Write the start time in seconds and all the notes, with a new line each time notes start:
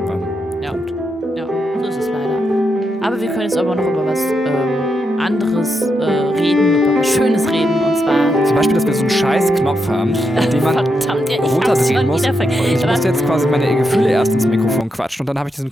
Already playing: F2 G4
0.21 E2 G4
0.72 F4
0.98 E4
1.23 B3
1.48 E3 G4
1.75 B3
1.99 A4
2.25 G4
2.37 A3
2.50 G4
2.76 G3
3.01 G3 F4
3.26 E4
3.52 B3
3.77 F3 G4
4.03 C4
4.28 A4
4.54 G4
4.67 B3
4.79 G4
5.05 A3
5.30 A3 F4
5.56 D4
5.82 B3
6.07 G3 G4
6.32 D4
6.57 A4
6.82 G4
6.96 C4
7.08 G4
7.20 A3
7.46 E4
7.58 F4
7.83 E4
8.09 B3 D4
8.34 D3 G4
8.60 A3
8.86 G3 A4
9.11 G4
9.36 F3 G4
9.63 G2
9.87 A2 F4
10.12 B2 E4
10.37 B3
10.62 C3 G4
10.90 D3
11.13 C3 A4
11.38 C3 G4
11.64 B2 G4
11.92 G2
12.14 F4
12.39 B2 E4
12.64 B3
12.90 C3 F4
13.16 D3
13.41 C3 A4
13.67 B2 G4
13.92 A2 G4
14.19 A2
14.42 F4
14.67 C3 E4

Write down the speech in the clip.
Ähm, Ja. Punkt. Ja, so ist es leider. Aber wir können jetzt aber noch über was ähm, anderes äh, reden, über was Schönes reden. Und zwar. Zum Beispiel, dass wir so einen scheiß Knopf haben, den man Verdammt, ja, runterdrehen muss. Und ich musste jetzt quasi meine Gefühle erst ins Mikrofon quatschen und dann habe ich diesen